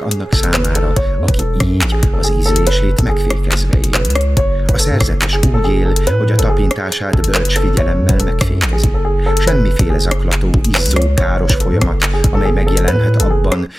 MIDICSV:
0, 0, Header, 1, 4, 480
1, 0, Start_track
1, 0, Key_signature, 3, "minor"
1, 0, Tempo, 425532
1, 1086, Time_signature, 4, 2, 24, 8
1, 15425, End_track
2, 0, Start_track
2, 0, Title_t, "Grand piano"
2, 0, Program_c, 0, 0
2, 0, Note_on_c, 0, 68, 86
2, 325, Note_off_c, 0, 68, 0
2, 370, Note_on_c, 0, 69, 83
2, 579, Note_off_c, 0, 69, 0
2, 608, Note_on_c, 0, 71, 93
2, 817, Note_off_c, 0, 71, 0
2, 849, Note_on_c, 0, 69, 87
2, 1058, Note_off_c, 0, 69, 0
2, 1088, Note_on_c, 0, 73, 116
2, 1426, Note_off_c, 0, 73, 0
2, 1449, Note_on_c, 0, 71, 78
2, 1553, Note_off_c, 0, 71, 0
2, 1566, Note_on_c, 0, 69, 81
2, 2130, Note_off_c, 0, 69, 0
2, 2166, Note_on_c, 0, 68, 84
2, 2377, Note_off_c, 0, 68, 0
2, 2407, Note_on_c, 0, 69, 76
2, 2512, Note_off_c, 0, 69, 0
2, 2528, Note_on_c, 0, 68, 83
2, 2738, Note_off_c, 0, 68, 0
2, 2770, Note_on_c, 0, 69, 95
2, 2979, Note_off_c, 0, 69, 0
2, 3010, Note_on_c, 0, 71, 99
2, 3347, Note_off_c, 0, 71, 0
2, 3371, Note_on_c, 0, 69, 77
2, 3474, Note_off_c, 0, 69, 0
2, 3487, Note_on_c, 0, 68, 85
2, 4402, Note_off_c, 0, 68, 0
2, 4444, Note_on_c, 0, 71, 85
2, 4655, Note_off_c, 0, 71, 0
2, 4692, Note_on_c, 0, 73, 79
2, 4900, Note_off_c, 0, 73, 0
2, 4927, Note_on_c, 0, 73, 112
2, 5266, Note_off_c, 0, 73, 0
2, 5287, Note_on_c, 0, 71, 79
2, 5392, Note_off_c, 0, 71, 0
2, 5409, Note_on_c, 0, 69, 80
2, 5972, Note_off_c, 0, 69, 0
2, 6010, Note_on_c, 0, 68, 85
2, 6219, Note_off_c, 0, 68, 0
2, 6248, Note_on_c, 0, 69, 91
2, 6352, Note_off_c, 0, 69, 0
2, 6365, Note_on_c, 0, 68, 84
2, 6576, Note_off_c, 0, 68, 0
2, 6604, Note_on_c, 0, 69, 78
2, 6815, Note_off_c, 0, 69, 0
2, 6847, Note_on_c, 0, 71, 111
2, 7185, Note_off_c, 0, 71, 0
2, 7202, Note_on_c, 0, 69, 86
2, 7309, Note_off_c, 0, 69, 0
2, 7327, Note_on_c, 0, 68, 89
2, 8003, Note_off_c, 0, 68, 0
2, 8047, Note_on_c, 0, 69, 83
2, 8257, Note_off_c, 0, 69, 0
2, 8284, Note_on_c, 0, 71, 93
2, 8496, Note_off_c, 0, 71, 0
2, 8526, Note_on_c, 0, 69, 88
2, 8736, Note_off_c, 0, 69, 0
2, 8769, Note_on_c, 0, 73, 119
2, 9106, Note_off_c, 0, 73, 0
2, 9127, Note_on_c, 0, 71, 81
2, 9232, Note_off_c, 0, 71, 0
2, 9245, Note_on_c, 0, 69, 80
2, 9810, Note_off_c, 0, 69, 0
2, 9845, Note_on_c, 0, 68, 82
2, 10056, Note_off_c, 0, 68, 0
2, 10086, Note_on_c, 0, 69, 76
2, 10191, Note_off_c, 0, 69, 0
2, 10205, Note_on_c, 0, 68, 81
2, 10416, Note_off_c, 0, 68, 0
2, 10447, Note_on_c, 0, 69, 95
2, 10657, Note_off_c, 0, 69, 0
2, 10686, Note_on_c, 0, 71, 98
2, 11025, Note_off_c, 0, 71, 0
2, 11047, Note_on_c, 0, 69, 74
2, 11152, Note_off_c, 0, 69, 0
2, 11166, Note_on_c, 0, 68, 82
2, 12081, Note_off_c, 0, 68, 0
2, 12124, Note_on_c, 0, 71, 80
2, 12335, Note_off_c, 0, 71, 0
2, 12369, Note_on_c, 0, 73, 81
2, 12578, Note_off_c, 0, 73, 0
2, 12606, Note_on_c, 0, 73, 115
2, 12945, Note_off_c, 0, 73, 0
2, 12969, Note_on_c, 0, 71, 80
2, 13073, Note_off_c, 0, 71, 0
2, 13088, Note_on_c, 0, 69, 80
2, 13651, Note_off_c, 0, 69, 0
2, 13688, Note_on_c, 0, 68, 88
2, 13898, Note_off_c, 0, 68, 0
2, 13927, Note_on_c, 0, 69, 93
2, 14032, Note_off_c, 0, 69, 0
2, 14047, Note_on_c, 0, 68, 89
2, 14257, Note_off_c, 0, 68, 0
2, 14286, Note_on_c, 0, 69, 79
2, 14497, Note_off_c, 0, 69, 0
2, 14528, Note_on_c, 0, 71, 115
2, 14866, Note_off_c, 0, 71, 0
2, 14884, Note_on_c, 0, 69, 82
2, 14990, Note_off_c, 0, 69, 0
2, 15007, Note_on_c, 0, 68, 83
2, 15425, Note_off_c, 0, 68, 0
2, 15425, End_track
3, 0, Start_track
3, 0, Title_t, "808-style bass"
3, 0, Program_c, 1, 38
3, 368, Note_on_c, 1, 30, 105
3, 1058, Note_off_c, 1, 30, 0
3, 1088, Note_on_c, 1, 30, 103
3, 1327, Note_on_c, 1, 42, 98
3, 1344, Note_off_c, 1, 30, 0
3, 1441, Note_off_c, 1, 42, 0
3, 1448, Note_on_c, 1, 28, 104
3, 1793, Note_off_c, 1, 28, 0
3, 1809, Note_on_c, 1, 42, 109
3, 2047, Note_on_c, 1, 33, 106
3, 2064, Note_off_c, 1, 42, 0
3, 2275, Note_off_c, 1, 33, 0
3, 2288, Note_on_c, 1, 30, 105
3, 3324, Note_off_c, 1, 30, 0
3, 3367, Note_on_c, 1, 30, 103
3, 4173, Note_off_c, 1, 30, 0
3, 4208, Note_on_c, 1, 30, 109
3, 4567, Note_on_c, 1, 37, 103
3, 4584, Note_off_c, 1, 30, 0
3, 4909, Note_off_c, 1, 37, 0
3, 4927, Note_on_c, 1, 30, 114
3, 5273, Note_off_c, 1, 30, 0
3, 5287, Note_on_c, 1, 30, 104
3, 5526, Note_on_c, 1, 45, 105
3, 5543, Note_off_c, 1, 30, 0
3, 5640, Note_off_c, 1, 45, 0
3, 5647, Note_on_c, 1, 30, 107
3, 6108, Note_off_c, 1, 30, 0
3, 6127, Note_on_c, 1, 30, 108
3, 6847, Note_on_c, 1, 45, 98
3, 6864, Note_off_c, 1, 30, 0
3, 7207, Note_on_c, 1, 30, 101
3, 7224, Note_off_c, 1, 45, 0
3, 7549, Note_off_c, 1, 30, 0
3, 8047, Note_on_c, 1, 30, 104
3, 8738, Note_off_c, 1, 30, 0
3, 8766, Note_on_c, 1, 30, 109
3, 9005, Note_on_c, 1, 42, 101
3, 9022, Note_off_c, 1, 30, 0
3, 9120, Note_off_c, 1, 42, 0
3, 9126, Note_on_c, 1, 28, 106
3, 9472, Note_off_c, 1, 28, 0
3, 9487, Note_on_c, 1, 42, 109
3, 9726, Note_on_c, 1, 33, 106
3, 9743, Note_off_c, 1, 42, 0
3, 9954, Note_off_c, 1, 33, 0
3, 9967, Note_on_c, 1, 30, 106
3, 11004, Note_off_c, 1, 30, 0
3, 11047, Note_on_c, 1, 30, 102
3, 11853, Note_off_c, 1, 30, 0
3, 11887, Note_on_c, 1, 30, 103
3, 12248, Note_on_c, 1, 37, 103
3, 12265, Note_off_c, 1, 30, 0
3, 12589, Note_off_c, 1, 37, 0
3, 12607, Note_on_c, 1, 30, 111
3, 12952, Note_off_c, 1, 30, 0
3, 12967, Note_on_c, 1, 30, 110
3, 13208, Note_on_c, 1, 45, 104
3, 13225, Note_off_c, 1, 30, 0
3, 13322, Note_off_c, 1, 45, 0
3, 13328, Note_on_c, 1, 30, 101
3, 13788, Note_off_c, 1, 30, 0
3, 13808, Note_on_c, 1, 30, 107
3, 14527, Note_on_c, 1, 45, 98
3, 14544, Note_off_c, 1, 30, 0
3, 14887, Note_on_c, 1, 30, 100
3, 14904, Note_off_c, 1, 45, 0
3, 15229, Note_off_c, 1, 30, 0
3, 15425, End_track
4, 0, Start_track
4, 0, Title_t, "Drums"
4, 128, Note_on_c, 9, 42, 78
4, 240, Note_off_c, 9, 42, 0
4, 368, Note_on_c, 9, 36, 97
4, 480, Note_off_c, 9, 36, 0
4, 487, Note_on_c, 9, 42, 76
4, 600, Note_off_c, 9, 42, 0
4, 608, Note_on_c, 9, 39, 121
4, 721, Note_off_c, 9, 39, 0
4, 728, Note_on_c, 9, 42, 92
4, 841, Note_off_c, 9, 42, 0
4, 848, Note_on_c, 9, 42, 78
4, 961, Note_off_c, 9, 42, 0
4, 1088, Note_on_c, 9, 36, 113
4, 1088, Note_on_c, 9, 42, 80
4, 1201, Note_off_c, 9, 36, 0
4, 1201, Note_off_c, 9, 42, 0
4, 1448, Note_on_c, 9, 36, 101
4, 1449, Note_on_c, 9, 42, 96
4, 1561, Note_off_c, 9, 36, 0
4, 1561, Note_off_c, 9, 42, 0
4, 1568, Note_on_c, 9, 42, 76
4, 1681, Note_off_c, 9, 42, 0
4, 1808, Note_on_c, 9, 37, 95
4, 1808, Note_on_c, 9, 42, 80
4, 1809, Note_on_c, 9, 36, 94
4, 1921, Note_off_c, 9, 36, 0
4, 1921, Note_off_c, 9, 37, 0
4, 1921, Note_off_c, 9, 42, 0
4, 2047, Note_on_c, 9, 39, 112
4, 2048, Note_on_c, 9, 42, 75
4, 2160, Note_off_c, 9, 39, 0
4, 2161, Note_off_c, 9, 42, 0
4, 2287, Note_on_c, 9, 42, 84
4, 2288, Note_on_c, 9, 36, 100
4, 2400, Note_off_c, 9, 42, 0
4, 2401, Note_off_c, 9, 36, 0
4, 2887, Note_on_c, 9, 42, 84
4, 3000, Note_off_c, 9, 42, 0
4, 3008, Note_on_c, 9, 42, 80
4, 3121, Note_off_c, 9, 42, 0
4, 3367, Note_on_c, 9, 36, 101
4, 3367, Note_on_c, 9, 42, 92
4, 3480, Note_off_c, 9, 36, 0
4, 3480, Note_off_c, 9, 42, 0
4, 3727, Note_on_c, 9, 42, 85
4, 3728, Note_on_c, 9, 37, 98
4, 3840, Note_off_c, 9, 42, 0
4, 3841, Note_off_c, 9, 37, 0
4, 3967, Note_on_c, 9, 39, 69
4, 3968, Note_on_c, 9, 42, 75
4, 4080, Note_off_c, 9, 39, 0
4, 4080, Note_off_c, 9, 42, 0
4, 4207, Note_on_c, 9, 36, 102
4, 4320, Note_off_c, 9, 36, 0
4, 4328, Note_on_c, 9, 42, 78
4, 4441, Note_off_c, 9, 42, 0
4, 4449, Note_on_c, 9, 39, 120
4, 4562, Note_off_c, 9, 39, 0
4, 4567, Note_on_c, 9, 42, 90
4, 4627, Note_off_c, 9, 42, 0
4, 4627, Note_on_c, 9, 42, 78
4, 4687, Note_off_c, 9, 42, 0
4, 4687, Note_on_c, 9, 37, 107
4, 4687, Note_on_c, 9, 42, 67
4, 4747, Note_off_c, 9, 42, 0
4, 4747, Note_on_c, 9, 42, 54
4, 4799, Note_off_c, 9, 37, 0
4, 4860, Note_off_c, 9, 42, 0
4, 4927, Note_on_c, 9, 36, 112
4, 4927, Note_on_c, 9, 42, 80
4, 5040, Note_off_c, 9, 36, 0
4, 5040, Note_off_c, 9, 42, 0
4, 5287, Note_on_c, 9, 36, 102
4, 5287, Note_on_c, 9, 42, 95
4, 5400, Note_off_c, 9, 36, 0
4, 5400, Note_off_c, 9, 42, 0
4, 5406, Note_on_c, 9, 42, 74
4, 5519, Note_off_c, 9, 42, 0
4, 5646, Note_on_c, 9, 42, 85
4, 5647, Note_on_c, 9, 36, 97
4, 5647, Note_on_c, 9, 37, 96
4, 5759, Note_off_c, 9, 42, 0
4, 5760, Note_off_c, 9, 36, 0
4, 5760, Note_off_c, 9, 37, 0
4, 5885, Note_on_c, 9, 39, 116
4, 5886, Note_on_c, 9, 42, 75
4, 5998, Note_off_c, 9, 39, 0
4, 5998, Note_off_c, 9, 42, 0
4, 6127, Note_on_c, 9, 36, 99
4, 6127, Note_on_c, 9, 42, 88
4, 6239, Note_off_c, 9, 42, 0
4, 6240, Note_off_c, 9, 36, 0
4, 6727, Note_on_c, 9, 42, 84
4, 6840, Note_off_c, 9, 42, 0
4, 6846, Note_on_c, 9, 42, 84
4, 6959, Note_off_c, 9, 42, 0
4, 7207, Note_on_c, 9, 42, 95
4, 7319, Note_off_c, 9, 42, 0
4, 7567, Note_on_c, 9, 42, 81
4, 7568, Note_on_c, 9, 37, 96
4, 7680, Note_off_c, 9, 37, 0
4, 7680, Note_off_c, 9, 42, 0
4, 7807, Note_on_c, 9, 42, 78
4, 7919, Note_off_c, 9, 42, 0
4, 8047, Note_on_c, 9, 36, 101
4, 8160, Note_off_c, 9, 36, 0
4, 8166, Note_on_c, 9, 42, 79
4, 8279, Note_off_c, 9, 42, 0
4, 8287, Note_on_c, 9, 39, 121
4, 8400, Note_off_c, 9, 39, 0
4, 8406, Note_on_c, 9, 42, 90
4, 8519, Note_off_c, 9, 42, 0
4, 8525, Note_on_c, 9, 42, 80
4, 8638, Note_off_c, 9, 42, 0
4, 8766, Note_on_c, 9, 36, 114
4, 8766, Note_on_c, 9, 42, 82
4, 8879, Note_off_c, 9, 36, 0
4, 8879, Note_off_c, 9, 42, 0
4, 9125, Note_on_c, 9, 42, 97
4, 9126, Note_on_c, 9, 36, 101
4, 9238, Note_off_c, 9, 42, 0
4, 9239, Note_off_c, 9, 36, 0
4, 9245, Note_on_c, 9, 42, 77
4, 9358, Note_off_c, 9, 42, 0
4, 9486, Note_on_c, 9, 42, 79
4, 9487, Note_on_c, 9, 36, 94
4, 9487, Note_on_c, 9, 37, 99
4, 9599, Note_off_c, 9, 42, 0
4, 9600, Note_off_c, 9, 36, 0
4, 9600, Note_off_c, 9, 37, 0
4, 9726, Note_on_c, 9, 39, 114
4, 9726, Note_on_c, 9, 42, 72
4, 9838, Note_off_c, 9, 39, 0
4, 9839, Note_off_c, 9, 42, 0
4, 9966, Note_on_c, 9, 42, 83
4, 9967, Note_on_c, 9, 36, 97
4, 10079, Note_off_c, 9, 42, 0
4, 10080, Note_off_c, 9, 36, 0
4, 10568, Note_on_c, 9, 42, 90
4, 10680, Note_off_c, 9, 42, 0
4, 10688, Note_on_c, 9, 42, 78
4, 10800, Note_off_c, 9, 42, 0
4, 11047, Note_on_c, 9, 36, 102
4, 11047, Note_on_c, 9, 42, 95
4, 11160, Note_off_c, 9, 36, 0
4, 11160, Note_off_c, 9, 42, 0
4, 11408, Note_on_c, 9, 37, 96
4, 11408, Note_on_c, 9, 42, 80
4, 11520, Note_off_c, 9, 42, 0
4, 11521, Note_off_c, 9, 37, 0
4, 11647, Note_on_c, 9, 39, 67
4, 11648, Note_on_c, 9, 42, 80
4, 11760, Note_off_c, 9, 39, 0
4, 11761, Note_off_c, 9, 42, 0
4, 11887, Note_on_c, 9, 36, 99
4, 12000, Note_off_c, 9, 36, 0
4, 12007, Note_on_c, 9, 42, 75
4, 12120, Note_off_c, 9, 42, 0
4, 12127, Note_on_c, 9, 39, 120
4, 12240, Note_off_c, 9, 39, 0
4, 12247, Note_on_c, 9, 42, 92
4, 12307, Note_off_c, 9, 42, 0
4, 12307, Note_on_c, 9, 42, 80
4, 12367, Note_off_c, 9, 42, 0
4, 12367, Note_on_c, 9, 37, 106
4, 12367, Note_on_c, 9, 42, 66
4, 12427, Note_off_c, 9, 42, 0
4, 12427, Note_on_c, 9, 42, 53
4, 12480, Note_off_c, 9, 37, 0
4, 12540, Note_off_c, 9, 42, 0
4, 12607, Note_on_c, 9, 36, 113
4, 12607, Note_on_c, 9, 42, 82
4, 12720, Note_off_c, 9, 36, 0
4, 12720, Note_off_c, 9, 42, 0
4, 12966, Note_on_c, 9, 42, 98
4, 12967, Note_on_c, 9, 36, 103
4, 13079, Note_off_c, 9, 42, 0
4, 13080, Note_off_c, 9, 36, 0
4, 13087, Note_on_c, 9, 42, 77
4, 13200, Note_off_c, 9, 42, 0
4, 13327, Note_on_c, 9, 37, 97
4, 13327, Note_on_c, 9, 42, 83
4, 13328, Note_on_c, 9, 36, 97
4, 13440, Note_off_c, 9, 37, 0
4, 13440, Note_off_c, 9, 42, 0
4, 13441, Note_off_c, 9, 36, 0
4, 13567, Note_on_c, 9, 39, 110
4, 13567, Note_on_c, 9, 42, 74
4, 13680, Note_off_c, 9, 39, 0
4, 13680, Note_off_c, 9, 42, 0
4, 13807, Note_on_c, 9, 42, 84
4, 13808, Note_on_c, 9, 36, 98
4, 13920, Note_off_c, 9, 42, 0
4, 13921, Note_off_c, 9, 36, 0
4, 14407, Note_on_c, 9, 42, 85
4, 14520, Note_off_c, 9, 42, 0
4, 14528, Note_on_c, 9, 42, 84
4, 14641, Note_off_c, 9, 42, 0
4, 14888, Note_on_c, 9, 42, 93
4, 15000, Note_off_c, 9, 42, 0
4, 15248, Note_on_c, 9, 37, 97
4, 15248, Note_on_c, 9, 42, 81
4, 15361, Note_off_c, 9, 37, 0
4, 15361, Note_off_c, 9, 42, 0
4, 15425, End_track
0, 0, End_of_file